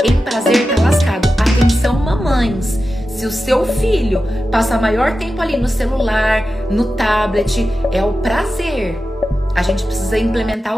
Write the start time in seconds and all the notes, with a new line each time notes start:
Already playing: D4 F#4 G4 B4
0.08 E1, kick, closed hi-hat
0.31 cross-stick, open hi-hat
0.46 G3 D4 E4 F#4 C#5, high bongo
0.54 snare, closed hi-hat
0.69 C#5
0.77 E2 G3 D4 E4 G4, cross-stick, open hi-hat
0.92 D5, kick, cross-stick
1.00 closed hi-hat
1.23 D1 F#5, kick, open hi-hat
1.38 B1, closed hi-hat
1.46 snare, open hi-hat
1.61 F#5, kick, closed hi-hat
1.69 open hi-hat
1.84 closed hi-hat, high bongo
1.92 F#1 E4 G#4 A4 C#5, impact, shaker
2.04 A3, shaker
2.16 shaker
2.31 high bongo, shaker
2.39 F#5, shaker
2.62 shaker
2.77 G#5, shaker
2.85 shaker
3.08 shaker
3.23 shaker
3.31 shaker
3.54 shaker
3.69 high bongo, shaker
3.77 F#1, shaker
3.92 shaker
4.00 shaker
4.15 high bongo, shaker
4.23 shaker
4.38 shaker
4.46 shaker
4.61 shaker
4.70 shaker
4.84 shaker
4.92 shaker
5.08 shaker
5.15 shaker
5.30 shaker
5.38 shaker
5.54 high bongo, shaker
5.62 E1 F#4 G4 B4 D5, shaker
5.77 shaker
5.85 D5, shaker
6.00 high bongo, shaker
6.08 shaker
6.31 shaker
6.46 shaker
6.54 shaker
6.77 shaker
6.92 shaker
7.00 shaker
7.23 shaker
7.38 high bongo, shaker
7.46 E1 A4, shaker
7.61 shaker
7.69 shaker
7.84 high bongo, shaker
7.92 shaker
8.07 shaker
8.16 shaker
8.31 shaker
8.39 shaker
8.54 shaker
8.61 shaker
8.77 shaker
8.85 shaker
9.00 shaker
9.08 shaker
9.23 high bongo, shaker
9.31 F#1 E4 G#4 A4 C#5, shaker
9.45 A3, shaker
9.54 shaker
9.69 high bongo, shaker
9.77 shaker
9.83 F#5
10.00 shaker
10.06 G#5
10.15 shaker
10.23 shaker
10.46 shaker